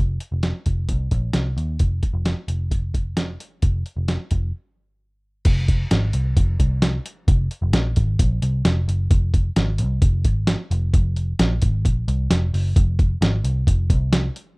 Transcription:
0.00 0.17 F1 loud
0.20 closed hi-hat medium
0.32 0.51 F1 medium
0.43 snare medium
0.43 closed hi-hat medium
0.66 0.90 F1 medium
0.66 kick medium
0.66 closed hi-hat medium
0.89 1.08 C2 medium
0.89 kick medium
0.89 closed hi-hat medium
1.11 1.31 A#1 medium
1.11 kick medium
1.11 closed hi-hat medium
1.33 1.53 C2 medium
1.33 snare loud
1.33 closed hi-hat medium
1.57 1.76 D#2 medium
1.57 closed hi-hat medium
1.79 1.99 F1 medium
1.79 kick loud
1.79 closed hi-hat medium
2.03 kick medium
2.03 closed hi-hat medium
2.13 2.33 F1 medium
2.25 snare medium
2.25 closed hi-hat medium
2.48 3.36 F1 medium
2.48 closed hi-hat medium
2.71 kick medium
2.71 closed hi-hat medium
2.94 kick medium
2.94 closed hi-hat medium
3.17 snare loud
3.17 closed hi-hat medium
3.40 closed hi-hat medium
3.62 3.82 F1 medium
3.62 kick loud
3.62 closed hi-hat medium
3.86 closed hi-hat medium
3.97 4.16 F1 medium
4.08 snare medium
4.08 closed hi-hat medium
4.31 4.51 F1 medium
4.31 kick medium
4.31 closed hi-hat medium
5.45 5.84 F1 loud
5.45 kick loud
5.45 closed hi-hat medium
5.45 crash medium
5.68 kick medium
5.68 closed hi-hat medium
5.91 6.11 G#1 medium
5.91 snare loud
5.91 closed hi-hat medium
6.13 6.33 C2 medium
6.13 closed hi-hat medium
6.36 6.56 F1 medium
6.36 kick loud
6.36 closed hi-hat medium
6.59 6.98 C2 medium
6.59 kick medium
6.59 closed hi-hat medium
6.82 snare loud
6.82 closed hi-hat medium
7.06 closed hi-hat medium
7.28 7.47 F1 loud
7.28 kick loud
7.28 closed hi-hat medium
7.51 closed hi-hat medium
7.62 7.73 F1 loud
7.73 7.93 A#1 medium
7.73 snare loud
7.73 closed hi-hat medium
7.96 8.16 G#1 medium
7.96 kick medium
7.96 closed hi-hat medium
8.19 8.39 A#1 medium
8.19 kick loud
8.19 closed hi-hat medium
8.42 8.62 C2 medium
8.42 closed hi-hat medium
8.65 8.85 F1 medium
8.65 snare loud
8.65 closed hi-hat medium
8.88 9.07 F#1 medium
8.88 closed hi-hat medium
9.10 9.49 F1 loud
9.10 kick loud
9.10 closed hi-hat medium
9.34 kick medium
9.34 closed hi-hat medium
9.56 9.81 G#1 medium
9.56 snare medium
9.56 closed hi-hat medium
9.78 9.99 C2 medium
9.78 closed hi-hat medium
10.02 10.25 F1 medium
10.02 kick loud
10.02 closed hi-hat medium
10.25 10.54 G#1 medium
10.25 kick medium
10.25 closed hi-hat medium
10.47 snare loud
10.47 closed hi-hat medium
10.71 10.90 F1 loud
10.71 closed hi-hat medium
10.94 11.32 F1 loud
10.94 kick loud
10.94 closed hi-hat medium
11.16 closed hi-hat medium
11.39 11.59 A#1 medium
11.39 snare loud
11.39 closed hi-hat medium
11.62 11.85 G#1 medium
11.62 kick medium
11.62 closed hi-hat medium
11.85 12.04 A#1 medium
11.85 kick medium
11.85 closed hi-hat medium
12.08 12.27 C2 medium
12.08 closed hi-hat medium
12.30 12.50 F1 medium
12.30 snare loud
12.30 closed hi-hat medium
12.54 12.73 F#1 medium
12.54 open hi-hat medium
12.76 13.15 F1 loud
12.76 kick loud
12.76 closed hi-hat medium
12.99 kick loud
12.99 closed hi-hat medium
13.21 13.41 G#1 medium
13.21 snare loud
13.21 closed hi-hat medium
13.44 13.64 C2 medium
13.44 closed hi-hat medium
13.67 13.91 F1 medium
13.67 kick medium
13.67 closed hi-hat loud
13.90 14.29 C2 medium
13.90 kick medium
13.90 closed hi-hat medium
14.13 snare loud
14.13 closed hi-hat medium
14.36 closed hi-hat medium

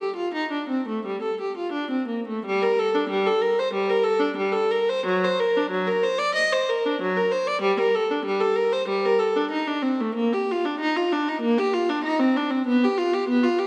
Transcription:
0.00 0.15 G4 medium
0.16 0.32 F4 medium
0.34 0.50 D#4 medium
0.52 0.68 D4 soft
0.69 0.86 C4 medium
0.88 1.04 A3 medium
1.06 1.21 G3 medium
1.22 1.38 A4 medium
1.41 1.56 G4 medium
1.57 1.73 F4 medium
1.72 1.90 D4 medium
1.91 2.08 C4 soft
2.08 2.26 A#3 soft
2.28 2.43 A3 medium
2.46 2.60 G3 medium
2.62 2.77 A#4 medium
2.79 2.93 A4 medium
2.95 3.09 D4 medium
3.10 3.24 G3 medium
3.26 3.41 A4 medium
3.41 3.56 A#4 medium
3.59 3.73 C5 medium
3.74 3.88 G3 medium
3.89 4.04 A#4 medium
4.04 4.19 A4 medium
4.20 4.35 D4 medium
4.37 4.52 G3 medium
4.53 4.69 A4 medium
4.71 4.87 A#4 medium
4.89 5.05 C5 medium
5.06 5.22 F#3 medium
5.25 5.40 C5 medium
5.39 5.55 A#4 medium
5.57 5.72 D4 medium
5.71 5.86 F#3 medium
5.87 6.03 A#4 medium
6.04 6.19 C5 medium
6.19 6.34 D5 medium
6.35 6.50 D#5 medium
6.52 6.67 C5 medium
6.69 6.83 A#4 medium
6.86 7.00 D4 medium
7.01 7.15 F#3 medium
7.17 7.31 A#4 medium
7.31 7.46 C5 medium
7.47 7.62 D5 medium
7.62 7.76 G3 medium
7.81 7.94 A#4 medium
7.95 8.09 A4 medium
8.11 8.25 D4 medium
8.26 8.40 G3 medium
8.40 8.55 A4 medium
8.56 8.71 A#4 medium
8.73 8.87 C5 medium
8.88 9.02 G3 medium
9.05 9.19 A#4 medium
9.19 9.33 A4 medium
9.36 9.50 D4 medium
9.51 9.65 D#4 medium
9.67 9.82 D4 medium
9.82 9.98 C4 medium
10.01 10.16 A3 medium
10.15 10.31 A#3 medium
10.33 10.49 G4 medium
10.51 10.65 F4 medium
10.65 10.80 D4 medium
10.80 10.95 D#4 medium
10.97 11.11 F4 medium
11.13 11.27 D4 medium
11.28 11.42 D#4 medium
11.42 11.56 A#3 medium
11.58 11.73 G4 medium
11.73 11.88 F4 medium
11.90 12.04 D4 medium
12.04 12.19 D#4 medium
12.20 12.35 C4 medium
12.36 12.51 D4 medium
12.51 12.66 C4 medium
12.67 12.82 B3 medium
12.84 12.98 G4 medium
12.98 13.13 F4 medium
13.14 13.29 G4 medium
13.29 13.43 B3 medium
13.44 13.59 F4 medium
13.59 13.67 G4 medium

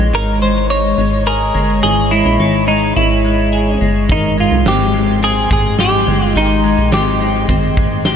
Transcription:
0.00 0.13 A#1 medium
0.00 1.82 E3 medium
0.00 0.41 G#3 soft
0.00 8.15 G#3 medium
0.00 4.06 C#5 medium
0.00 4.06 D#5 medium
0.00 4.06 C#6 medium
0.13 0.94 G#1 loud
0.13 0.70 D#4 medium
0.13 0.42 A#4 medium
0.42 0.97 G#3 medium
0.42 0.70 C5 medium
0.70 2.39 D#4 medium
0.70 1.23 C#5 loud
0.98 1.52 G#1 medium
0.98 1.54 G#3 medium
1.26 3.52 G#4 medium
1.26 1.83 A#4 medium
1.54 1.82 G1 medium
1.54 2.11 G#3 soft
1.83 2.23 G#1 medium
1.83 4.09 E3 medium
1.83 2.12 G#4 medium
2.11 2.68 G#3 soft
2.11 2.67 E4 medium
2.25 2.39 A#1 medium
2.39 2.93 G#1 loud
2.39 4.65 D#4 medium
2.68 3.24 G#3 medium
2.68 2.96 D#4 medium
2.96 3.77 G#1 loud
2.96 3.77 E4 medium
3.25 3.81 G#3 medium
3.53 5.79 G#4 medium
3.81 4.08 G1 medium
3.81 4.37 G#3 soft
4.09 4.50 G#1 loud
4.09 6.35 D#3 medium
4.09 4.40 D#4 medium
4.09 5.36 A#4 medium
4.09 8.15 D#5 medium
4.09 8.15 G5 medium
4.09 8.15 C6 medium
4.09 kick loud
4.09 closed hi-hat medium
4.38 4.94 G#3 soft
4.38 4.68 F4 medium
4.52 4.65 C2 medium
4.66 5.47 G#1 loud
4.66 5.21 C4 medium
4.66 5.23 G4 medium
4.66 snare loud
4.66 closed hi-hat medium
4.94 5.50 G#3 medium
5.23 6.91 C4 medium
5.23 5.51 G#4 loud
5.23 closed hi-hat medium
5.51 6.05 G#1 medium
5.51 6.07 G#3 soft
5.51 5.80 G#4 medium
5.51 kick medium
5.79 8.04 G4 medium
5.79 6.25 G4 medium
5.79 snare medium
5.79 closed hi-hat medium
6.07 6.34 G1 medium
6.07 6.63 G#3 soft
6.25 6.38 F4 medium
6.35 6.76 G#1 medium
6.35 8.15 D#3 medium
6.35 6.89 D#4 medium
6.35 closed hi-hat medium
6.64 7.20 G#3 medium
6.78 6.92 A#1 loud
6.92 7.46 G#1 loud
6.92 7.48 C4 medium
6.92 7.46 G4 medium
6.92 snare medium
6.92 closed hi-hat medium
7.21 7.77 G#3 medium
7.49 8.15 G#1 loud
7.49 8.15 C4 soft
7.49 kick medium
7.49 closed hi-hat medium
7.77 8.15 G#3 medium
7.77 kick medium
8.05 8.15 G4 medium
8.05 snare medium
8.05 closed hi-hat medium

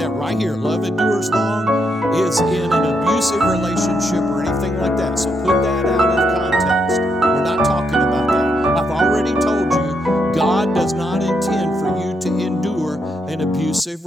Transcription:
0.00 0.32 G#2 medium
0.00 0.32 B3 soft
0.00 0.33 C#4 soft
0.00 0.32 F4 soft
0.00 0.77 C#5 medium
0.00 0.81 C#6 medium
0.30 0.63 A2 medium
0.64 0.96 A3 soft
0.64 0.96 C#4 soft
0.64 0.96 F#4 soft
0.98 1.31 A3 soft
0.98 1.31 C#4 soft
0.98 1.31 F#4 medium
0.98 1.32 F#5 medium
0.98 1.33 F#6 medium
1.32 1.67 A2 medium
1.32 1.65 E5 medium
1.32 1.67 E6 medium
1.67 2.00 A3 soft
1.67 2.00 C#4 soft
1.67 2.01 E4 medium
1.67 2.01 C#5 medium
1.67 2.03 C#6 medium
2.02 2.35 A3 soft
2.02 2.35 C#4 soft
2.02 2.35 E4 medium
2.02 2.35 B4 medium
2.02 2.37 B5 medium
2.37 2.72 E2 medium
2.37 2.70 A4 medium
2.37 2.72 A5 medium
2.72 3.04 A3 soft
2.72 3.05 C#4 medium
2.72 3.05 E4 medium
2.72 3.05 E5 medium
2.72 3.07 E6 loud
3.06 3.39 A3 soft
3.06 3.39 C#4 medium
3.06 3.39 E4 medium
3.06 3.40 C#5 medium
3.06 3.41 C#6 medium
3.41 3.75 B1 medium
3.41 4.93 E5 medium
3.41 4.97 E6 loud
3.76 4.08 G#3 medium
3.76 4.08 D4 medium
3.76 4.08 E4 medium
4.11 4.42 G#3 medium
4.11 4.43 D4 medium
4.11 4.43 E4 medium
4.47 4.79 C#2 medium
4.80 5.12 A3 medium
4.80 5.12 C#4 medium
4.80 5.12 E4 medium
5.16 5.47 A3 medium
5.16 5.47 C#4 soft
5.16 5.47 E4 medium
5.48 5.82 C#2 medium
5.48 5.97 C#5 medium
5.48 6.00 C#6 loud
5.84 6.16 A#3 medium
5.84 6.16 E4 medium
5.84 6.16 F#4 medium
5.99 6.17 E5 medium
5.99 6.18 E6 loud
6.17 6.51 A#3 medium
6.17 6.51 E4 medium
6.17 6.51 F#4 medium
6.17 6.51 F#5 medium
6.17 6.53 F#6 medium
6.52 6.88 F#2 medium
6.52 6.70 A#5 medium
6.52 6.70 A#6 loud
6.69 7.20 F#5 medium
6.69 7.24 F#6 loud
6.88 7.21 A#3 medium
6.88 7.21 E4 medium
6.88 7.21 F#4 medium
7.22 7.56 A#3 soft
7.22 7.56 E4 soft
7.22 7.56 F#4 medium
7.22 7.57 E5 medium
7.22 7.59 E6 loud
7.58 7.94 D2 medium
7.58 7.92 D5 medium
7.58 7.94 D6 medium
7.93 8.27 B3 medium
7.93 8.27 D4 medium
7.93 8.28 F#4 medium
7.93 8.28 F#5 medium
7.93 8.30 F#6 medium
8.28 8.62 B3 soft
8.28 8.63 D4 soft
8.28 8.63 F#4 medium
8.28 8.63 E5 medium
8.28 8.65 E6 medium
8.64 8.99 D2 medium
8.64 8.98 D5 medium
8.64 9.00 D6 medium
8.99 9.33 B3 medium
8.99 9.33 D4 medium
8.99 9.34 F#4 medium
8.99 9.34 F#5 medium
8.99 9.36 F#6 medium
9.35 9.69 B3 soft
9.35 9.69 D4 soft
9.35 9.69 F#4 soft
9.35 9.69 D5 medium
9.35 9.71 D6 medium
9.70 10.06 E2 medium
9.70 10.04 C#5 medium
9.70 10.06 C#6 medium
10.05 10.39 G3 medium
10.05 10.39 B3 soft
10.05 10.40 E4 medium
10.05 10.40 B4 medium
10.05 10.42 B5 medium
10.41 10.74 G3 soft
10.41 10.74 B3 soft
10.41 10.74 E4 soft
10.41 10.74 A4 medium
10.41 10.76 A5 medium
10.76 11.11 E2 medium
10.76 11.26 G4 medium
10.76 11.29 G5 medium
11.12 11.45 G3 soft
11.12 11.45 B3 soft
11.12 11.46 E4 medium
11.28 11.47 B4 medium
11.28 11.48 B5 medium
11.47 11.83 G3 soft
11.47 11.83 B3 soft
11.47 11.84 E4 soft
11.47 11.84 G4 medium
11.47 11.86 G5 medium
11.85 12.24 F#2 medium
11.85 13.74 F#4 soft
11.85 13.77 F#5 medium
12.25 12.61 F#3 soft
12.25 12.61 B3 soft
12.25 12.61 D4 soft
12.64 12.98 F#3 soft
12.64 12.99 B3 soft
12.64 12.99 D4 soft
13.02 13.38 F#2 medium
13.39 13.74 F#3 soft
13.39 13.74 A#3 soft
13.39 13.74 C#4 soft

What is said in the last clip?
at right here, love endures long, is in an abusive relationship or anything like that. So put that out of context. We're not talking about that. I've already told you, God does not intend for you to endure an abusive